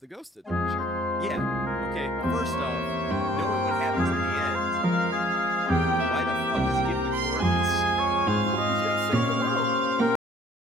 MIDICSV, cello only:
0, 0, Header, 1, 2, 480
1, 0, Start_track
1, 0, Key_signature, -4, "minor"
1, 0, Tempo, 576369
1, 421, Time_signature, 12, 3, 24, 8
1, 8456, End_track
2, 0, Start_track
2, 0, Title_t, "Cello"
2, 0, Program_c, 0, 42
2, 415, Note_on_c, 0, 41, 52
2, 1111, Note_off_c, 0, 41, 0
2, 1144, Note_on_c, 0, 36, 50
2, 1832, Note_off_c, 0, 36, 0
2, 1864, Note_on_c, 0, 40, 55
2, 2554, Note_off_c, 0, 40, 0
2, 2585, Note_on_c, 0, 43, 57
2, 3276, Note_off_c, 0, 43, 0
2, 3306, Note_on_c, 0, 41, 54
2, 3994, Note_off_c, 0, 41, 0
2, 4026, Note_on_c, 0, 53, 59
2, 4715, Note_off_c, 0, 53, 0
2, 4748, Note_on_c, 0, 40, 65
2, 5434, Note_off_c, 0, 40, 0
2, 5466, Note_on_c, 0, 36, 64
2, 6149, Note_off_c, 0, 36, 0
2, 6182, Note_on_c, 0, 41, 64
2, 6864, Note_off_c, 0, 41, 0
2, 6888, Note_on_c, 0, 44, 61
2, 7576, Note_off_c, 0, 44, 0
2, 7603, Note_on_c, 0, 46, 68
2, 8295, Note_off_c, 0, 46, 0
2, 8329, Note_on_c, 0, 58, 59
2, 8456, Note_off_c, 0, 58, 0
2, 8456, End_track
0, 0, End_of_file